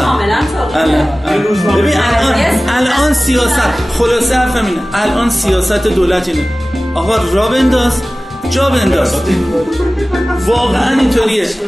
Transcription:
Already playing: D2
0.00 C4 D4 F4 A4
0.27 D2 A2
0.41 C2, kick, cross-stick, closed hi-hat
0.69 D2 A2, closed hi-hat
0.83 C2 C4 D4 F4 A4 C5, closed hi-hat
1.11 D2 A2, muted clean electric guitar stroke
1.27 D5, closed hi-hat
1.53 D2 A2, closed hi-hat
1.67 E2 C4 D4 F4 A4, closed hi-hat
1.95 D2 A2
2.10 D2 C5, kick, cross-stick, closed hi-hat
2.38 D2 A2, closed hi-hat
2.52 C4 D4 F4 A4, open hi-hat
2.79 D2 A2, closed hi-hat
2.94 C2 A#4, closed hi-hat
3.22 C3 G3, closed hi-hat
3.36 A#3 C4 F4 A#4, closed hi-hat
3.64 C3 G3, closed hi-hat
3.78 C2 A4, kick, cross-stick, closed hi-hat
4.06 C3 G3, closed hi-hat
4.21 A#1 A#3 C4 F4 G4 A#4, closed hi-hat
4.49 C3 G3, muted clean electric guitar stroke, closed hi-hat
4.64 closed hi-hat
4.91 C3 G3, closed hi-hat
5.05 A1 A#3 C4 F4 A#4, closed hi-hat
5.34 C3 G3, closed hi-hat
5.48 A#1, kick, cross-stick, closed hi-hat
5.76 C3 G3, closed hi-hat
5.90 A#3 C4 F4 A#4, closed hi-hat
6.19 C3 G3, closed hi-hat
6.33 D2 C5, closed hi-hat
6.60 D2 A2, closed hi-hat
6.73 C4 D4 F4 A4, closed hi-hat
7.03 D2 A2, closed hi-hat
7.16 C2, kick, cross-stick, closed hi-hat
7.21 A4
7.44 D2 A2, closed hi-hat
7.58 C2 C4 D4 F4 A4, closed hi-hat
7.87 D2 A2, muted clean electric guitar stroke, closed hi-hat
8.03 G4, closed hi-hat
8.30 D2 A2, closed hi-hat
8.43 E2 C4 D4 F4 A4, closed hi-hat
8.72 D2 A2, closed hi-hat
8.87 D2, kick, cross-stick, closed hi-hat
9.14 D2 A2, closed hi-hat
9.28 C4 D4 F4 A4, closed hi-hat
9.56 D2 A2, closed hi-hat
9.72 C2 A#4, closed hi-hat
9.98 C3 G3, closed hi-hat
10.13 A#3 C4 F4 A4 A#4, closed hi-hat
10.41 C3 G3, closed hi-hat
10.56 C2, kick, cross-stick, closed hi-hat
10.83 C3 G3, closed hi-hat
10.97 A#1 A#3 C4 F4 A#4, closed hi-hat

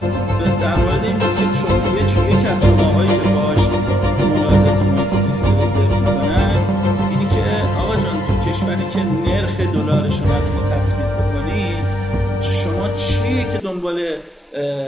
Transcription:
Already playing: C5 D5 F5 A5
0.01 F4
0.12 G1 G2 F4 A4 C5
0.28 G2 F4 A4 C5, taiko
0.43 G1 G2 G3 F4 A4 C5, taiko mid
0.59 G2 F4 A4 C5
0.74 G1 G2 F3 F4 A4 C5, taiko
0.90 G2 F4 A4 C5, taiko mid
1.08 G3
1.21 G2 F4 A4 C5
1.36 G1 G2 G3 F4 A4 C5
1.54 taiko mid
1.67 G1 G2 F4 A4 C5, taiko
1.83 G2 F4 A4 C5
1.99 G1 G2 F4 A4 C5
2.14 G2 F4 A4 C5, taiko
2.30 G1 G2 G3 F4 A4 C5, taiko mid
2.45 G2 F4 A4 C5
2.61 G1 G2 F3 F4 A#4 D5 F5, taiko
2.77 G2 F4 A#4 D5, taiko mid
2.94 G3
3.08 G2 F4 A#4 D5
3.23 G1 G2 G3 F4 A#4 D5
3.40 taiko mid
3.55 G1 G2 F4 A#4 D5, taiko
3.70 G2 F4 A#4 D5
3.86 G1 G2 F4 A#4 C5 D5
4.02 G2 F4 A#4 D5, taiko
4.18 G1 G2 G3 F4 A#4 D5, taiko mid
4.33 G2 F4 A#4 D5
4.49 G1 G2 F3 F4 A#4 D5, taiko
4.64 G2 F4 A#4 D5, taiko mid
4.81 G3
4.96 G2 F4 A#4 D5
5.11 G1 G2 G3 F4 A#4 D5
5.27 taiko mid
5.42 G1 G2 F4 A#4 D5, taiko
5.58 G2 F4 A#4 D5
5.74 G1 G2 F4 A#4 D5
5.89 G2 F4 A#4 D5, taiko
6.04 G1 G2 G3 F4 A#4 D5 F5, taiko mid
6.20 G2 F4 A#4 D5
6.35 G1 G2 F3 F4 A4 C5 F5 A5 B5 C6, taiko
6.51 G2 F4 A4 C5, taiko mid
6.69 G3
6.83 G2 F4 A4 C5
6.98 G1 G2 G3 F4 A4 C5
7.15 taiko mid
7.29 G1 G2 F4 A4 C5, taiko
7.46 G2 F4 A4 C5
7.61 G1 G2 F4 A4 C5
7.77 G2 F4 A4, taiko
7.81 C5
7.93 G1 G2 G3 F4 A4 C5, taiko mid
7.97 A5
8.10 G2 F4 A4
8.14 C5
8.27 G1 G2 F3 F4 A4, taiko
8.31 C5
8.43 G2 F4 A4 C5, taiko mid
8.51 C6
8.62 G3
8.76 G2 F4 A4 C5
8.93 G1 G2 G3 F4 A4 C5
9.10 taiko mid
9.26 G1 G2 F4 A4 C5, taiko
9.42 G2 F4 A4 C5
9.58 G1 G2 F4 A4 C5
9.75 G2 F4 A4 C5, taiko high
9.91 G1 G2 G3 F4 A4 C5, taiko mid
10.08 G2 F4 A4 C5, taiko low
10.23 G1 G2 D3 D4 A#4 D5 G5, taiko, sub drop
10.55 G2 C5 C6
10.87 G2
11.19 G2, taiko
11.50 G2
11.82 G2
12.13 G2, taiko
12.46 G2
12.77 G2
13.09 G2, taiko
13.42 G2

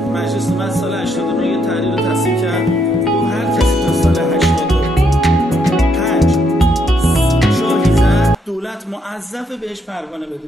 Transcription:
Already playing: A2 A3 B3 C#4 E4 G#4
0.06 high conga
0.48 low conga
0.75 low conga
1.04 high conga
1.14 A3 B3 C#4 E4 G#4
1.31 high conga
1.39 A3 B3 C#4
1.45 E4 G#4
1.86 high conga
1.98 A4
2.24 F#4, high conga
2.53 E4
2.67 low conga
2.94 low conga
3.07 G#4
3.22 high conga
3.32 A3 B3 C#4 E4 G#4
3.49 high conga
3.57 E3 F#3 B3 C#4 G#4 B4, kick, closed hi-hat, crash, cabasa
3.63 E4 G#4
3.76 cabasa
3.88 low conga, cabasa
4.03 E2, closed hi-hat, cabasa
4.15 closed hi-hat, cabasa
4.31 cabasa
4.42 E2 G#4, clap, high conga, cabasa
4.58 closed hi-hat, cabasa
4.69 F#4, kick, closed hi-hat, low conga, cabasa
4.85 cabasa
4.97 C#2 G#4, kick, cabasa
5.12 closed hi-hat, cabasa
5.24 E2, clap, closed hi-hat, cabasa
5.40 high conga, cabasa
5.50 F#3 B3 C#4 E4 G#4, low conga, cabasa
5.66 closed hi-hat, high conga, low conga, cabasa
5.72 F#3 F#4
5.77 B3 C#4 E4, kick, closed hi-hat, cabasa
5.83 G#4
5.95 cabasa
6.07 cabasa
6.21 E2, closed hi-hat, cabasa
6.34 closed hi-hat, low conga, cabasa
6.49 cabasa
6.61 E2 G#4, kick, high conga, cabasa
6.76 closed hi-hat, cabasa
6.88 F#4, kick, closed hi-hat, cabasa
7.03 E2, cabasa
7.15 B1 E4, kick, low conga, cabasa
7.30 closed hi-hat, cabasa
7.42 G#2 F#4, clap, closed hi-hat, cabasa
7.57 high conga, cabasa
7.68 F#3 B3 C#4 E4 G#4, cabasa
7.85 A1, closed hi-hat, high conga, low conga, cabasa
7.94 A3 B3 C#4 G#5, kick, closed hi-hat, low conga, cabasa
7.98 E4 G#4 G#5
8.13 cabasa
8.24 cabasa

